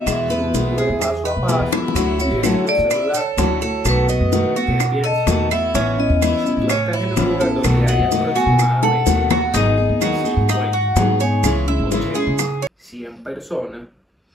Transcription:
Already playing: E5
0.06 E2 B2 E3 G#3 B3 E4 E5, high bongo, claves, maracas
0.30 G#3 B3 E4 B4, maracas
0.53 B1 B2 E3 G#3 B3 E4, high bongo, maracas
0.78 G#3 B3 E4 G#4, high bongo, maracas
0.89 E2
1.01 muted steel-string acoustic guitar stroke, high bongo, claves, maracas
1.25 B4, high bongo, maracas
1.37 B1
1.48 B2 E3 G#3 B3 E4, high bongo, low bongo, maracas
1.60 E2
1.72 G#3 B3 E4, high bongo, claves, maracas
1.88 low bongo
1.95 D2 D3 F#3 A3 E4 F#4, high bongo, maracas
2.19 A3 E4 F#4 C#5, maracas
2.31 A1
2.43 D3 F#3 A3 E4 F#4 A4, high bongo, claves, maracas
2.66 A3 E4 F#4 D5, maracas
2.78 D3
2.90 E4, muted steel-string acoustic guitar stroke, high bongo, claves, maracas
3.14 A4 C#5, maracas
3.37 D2 D3 F#3 A3 E4 F#4, high bongo, low bongo, maracas
3.61 A3 E4 F#4 A4, maracas
3.84 B1 B2 D#3 A3 B3 F#4, high bongo, claves, maracas
3.89 B4
4.09 A3 B3 F#4 D#5, maracas
4.20 F#2
4.32 B2 D#3 A3 B3 F#4, high bongo, maracas
4.56 A3 B3 F#4, high bongo, maracas
4.68 B2
4.80 muted steel-string acoustic guitar stroke, high bongo, claves, maracas
5.04 A4 D#5, high bongo
5.27 E2 B2 D#3 A3 B3 F#4, high bongo, low bongo, maracas
5.51 A3 B3 E4 F#4 E5, high bongo, claves, maracas
5.74 A1 E3 B3 C#4 E4, high bongo, maracas
5.98 B3 C#4 E4 D#5
6.10 E2
6.21 E3 B3 C#4 E4, high bongo, claves, maracas
6.45 B3 C#4 E4, maracas
6.57 A2
6.69 C#4 C#5, muted steel-string acoustic guitar stroke, high bongo, claves, maracas
6.93 E4
7.16 A1 E3 B3 C#4 E4, high bongo, low bongo, maracas
7.40 B3 C#4 E4 A4, maracas
7.64 B1 B2 D#3 A3 B3 F#4, high bongo, claves, maracas
7.88 A3 B3 F#4 D#5 F#5, maracas
7.99 F#2
8.11 B2 D#3 A3 B3 F#4, high bongo, maracas
8.35 A3 B3 F#4 G#5, high bongo, maracas
8.46 B2
8.59 muted steel-string acoustic guitar stroke, high bongo, claves, maracas
8.83 A4 F#5, high bongo
9.06 D#2 B2 D#3 A3 B3 F#4, high bongo, maracas
9.30 A3 B3 F#4, low bongo, claves, maracas
9.53 G#1 D#3 F#3 B3 D#4 G#4 D#5, high bongo, maracas
9.77 B3 D#4 G#4
9.89 D#2
10.01 D#3 F#3 B3 D#4 F#4 G#4, high bongo, claves, maracas
10.24 B3 D#4 G#4, maracas
10.37 G#2
10.49 D#4 F#5, muted steel-string acoustic guitar stroke, high bongo, claves, maracas
10.73 F#4
10.96 G#2 D#3 F#3 B3 D#4 G#4, high bongo, low bongo, maracas
11.20 B3 D#4 G#4 C#5 G#5, maracas
11.43 C#2 C#3 E3 G#3 C#4 E4, high bongo, claves, maracas
11.68 G#3 C#4 E4 E5
11.79 G#1
11.91 C#3 E3 G#3 C#4 E4, high bongo, maracas
12.15 G#3 C#4 E4 G#4, high bongo, maracas
12.27 C#3
12.38 muted steel-string acoustic guitar stroke, high bongo, claves, maracas
12.62 C#5, high bongo

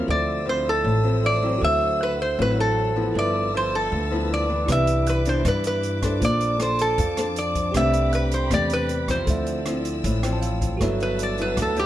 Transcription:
Already playing: F3 C4 E4 A#4
0.07 D2 D3 A4 C5 D5 E5 E6
0.45 F3 C4 E4 C5
0.69 A4
0.84 A1 A2
1.04 F3 C4 E4
1.23 A4 C5 D5 E5
1.42 F#3 C4 E4
1.58 D2 D3 F#4 A4
1.62 C5 E5 F#5
2.03 B4
2.22 C5
2.38 A1 A2 F#3 C4 E4 B4
2.60 A4
2.96 F3 B3 E4
3.14 G1 G2 A4 B4 A5 E6
3.18 D5 E5
3.54 F3 B3 E4 C5
3.75 A4
3.92 D2 D3
4.11 F3 B3 E4
4.34 D5
4.50 E3 B3 D4
4.66 C2 C3 E4 G4 B4 E5 D6, kick, cross-stick, closed hi-hat
4.72 D5 E5
4.87 closed hi-hat
5.06 B4, closed hi-hat
5.25 E3 B3 D4 C5, closed hi-hat
5.45 G2 E3 B3 D4 B4, kick, cross-stick, closed hi-hat
5.64 B4, closed hi-hat
5.83 closed hi-hat
6.02 D4 A4 C5, kick, cross-stick, closed hi-hat
6.19 A#1 A#3 C4 F4 A4 C5 A5, kick, closed hi-hat
6.24 D5
6.41 closed hi-hat
6.60 D4 A4 C5, cross-stick, closed hi-hat
6.79 A4, closed hi-hat
6.98 F2 F3, kick, closed hi-hat
7.17 D4 A4 C5, cross-stick, closed hi-hat
7.36 D5, closed hi-hat
7.55 kick, closed hi-hat
7.72 C2 C3 A3 C4 D4 G4 B4 G5 B5, kick, cross-stick, closed hi-hat
7.77 D5 E5
7.93 closed hi-hat
8.13 B4, closed hi-hat
8.31 C5, closed hi-hat
8.50 E2 C3 A3 D4 G4 D5, kick, cross-stick, closed hi-hat
8.70 B4, closed hi-hat
8.89 closed hi-hat
9.08 F3 C4 E4 C5, kick, cross-stick, closed hi-hat
9.26 D2 D3 A4 C5 D5 E6, kick, closed hi-hat
9.30 E5
9.47 closed hi-hat
9.66 F3 C4 E4, cross-stick, closed hi-hat
9.85 closed hi-hat
10.04 A1 A2, kick, closed hi-hat
10.23 F3 C4 E4 G5, cross-stick, closed hi-hat
10.33 A5
10.42 F5, closed hi-hat
10.61 kick, closed hi-hat
10.77 G1 F#4 A4, kick, cross-stick, closed hi-hat
10.81 G2 F#3 B3 E4 B4 E5 F#5 A5 E6
11.00 B4, closed hi-hat
11.19 closed hi-hat
11.23 D5
11.38 F#3 B3 E4 B4, closed hi-hat
11.57 D2 D3, kick, cross-stick, closed hi-hat
11.62 A4
11.76 F#3 B3 E4 G4, closed hi-hat

